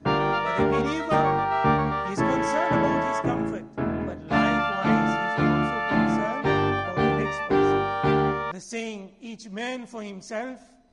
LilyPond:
<<
  \new Staff \with { instrumentName = "Bandoneon" } { \time 4/4 \key g \dorian \tempo 4 = 113 << { f''16 g''16 f''16 e''16 d''16 cis''16 d''16 e''16 d''16 cis''16 d''16 e''16 d''16 cis''16 d''16 bes'16 | a'2 r2 | a''16 bes''16 a''16 g''16 f''4 f''4. r8 | bes''16 a''16 g''16 f''16 g''16 a''16 bes''16 a''16 g''4. r8 | } \\ { <bes' d''>2 <g' bes'>2 | <cis' e'>2 r2 | <d'' f''>4 <a' d''>4 <a' d''>2 | <d'' g''>2 <bes' d''>2 | } >> }
  \new Staff \with { instrumentName = "String section" } { \time 4/4 \key g \dorian r1 | r1 | <a d' f'>8 r8 <a d' f'>8 r8 <a d' f'>8 r8 <a d' f'>8 r8 | <bes d' g'>8 r8 <bes d' g'>8 r8 <bes d' g'>8 r8 <bes d' g'>8 r8 | }
  \new Staff \with { instrumentName = "Grand piano" } { \clef bass \time 4/4 \key g \dorian <g,, g, d g bes g'>8 r8 <d, d g bes g'>8 r8 <g,, g, d g bes g'>8 r8 <d, d g bes g'>8 r8 | <a,, a, cis e a e'>8 r8 <e,, e, cis e a e'>8 r8 <a,, a, cis e a e'>8 r8 <e,, e, cis e a e'>8 r8 | <d, d f a f'>8 r8 <a,, a, d f a f'>8 r8 <d, d f a f'>8 r8 <a,, a, d f a f'>8 r8 | <g,, g, d g bes g'>8 r8 <d, d g bes g'>8 r8 <g,, g, d g bes g'>8 r8 <d, d g bes g'>8 r8 | }
>>